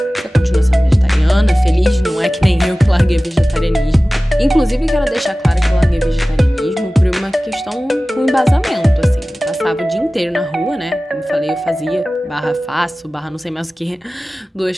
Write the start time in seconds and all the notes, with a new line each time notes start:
Already playing: B4
0.17 clap, closed hi-hat
0.35 B1 B4, kick, closed hi-hat
0.54 A4, closed hi-hat
0.73 E5, closed hi-hat
0.92 B1, kick, closed hi-hat
1.11 clap, closed hi-hat
1.30 D5, closed hi-hat
1.49 F#5, closed hi-hat
1.68 closed hi-hat
1.86 B4, closed hi-hat
2.05 A4, open hi-hat
2.24 D5, closed hi-hat
2.34 closed hi-hat
2.43 B1 F#5, kick, closed hi-hat
2.62 E5, clap, closed hi-hat
2.81 B1 D5, kick, closed hi-hat
2.99 B1 B4, kick, closed hi-hat
3.18 closed hi-hat
3.25 closed hi-hat
3.31 closed hi-hat
3.37 D1 D5, kick, closed hi-hat
3.44 closed hi-hat
3.50 closed hi-hat
3.56 A4, closed hi-hat
3.75 E5, closed hi-hat
3.94 D1, kick, closed hi-hat
4.13 clap, closed hi-hat
4.31 D5, closed hi-hat
4.50 F#5, closed hi-hat
4.70 closed hi-hat
4.88 D5, closed hi-hat
5.07 C#5, closed hi-hat
5.16 clap
5.25 D5, closed hi-hat
5.45 A1 F#5, kick, closed hi-hat
5.51 closed hi-hat
5.57 closed hi-hat
5.63 E5, clap, closed hi-hat
5.82 D1 D5, kick, closed hi-hat
6.01 B4, closed hi-hat
6.20 clap, closed hi-hat
6.39 B4, kick, closed hi-hat
6.58 A4, closed hi-hat
6.77 E5, closed hi-hat
6.96 kick, closed hi-hat
7.14 clap, closed hi-hat
7.33 D5, closed hi-hat
7.52 F#5, closed hi-hat
7.71 closed hi-hat
7.90 B4, closed hi-hat
8.09 A4, closed hi-hat
8.28 D5, closed hi-hat
8.37 closed hi-hat
8.47 F#5, kick, closed hi-hat
8.65 E5, clap, closed hi-hat
8.84 D5, kick, closed hi-hat
9.03 B4, kick, closed hi-hat
9.22 closed hi-hat
9.28 closed hi-hat
9.35 closed hi-hat
9.41 D5, closed hi-hat
9.47 closed hi-hat
9.54 closed hi-hat
9.60 A4
9.79 E5
10.35 D5
10.54 F#5
10.92 D5
11.11 C#5
11.29 D5
11.49 F#5
11.67 E5
11.87 D5
12.06 B4
12.43 B4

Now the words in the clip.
Você continua sendo vegetariana, feliz, não é que nem eu que larguei vegetarianismo. Inclusive, quero deixar claro que eu larguei vegetarianismo por uma questão com embasamento, assim. Eu passava o dia inteiro na rua, né? Como eu falei, eu fazia barra faço, barra não sei mais o que, duas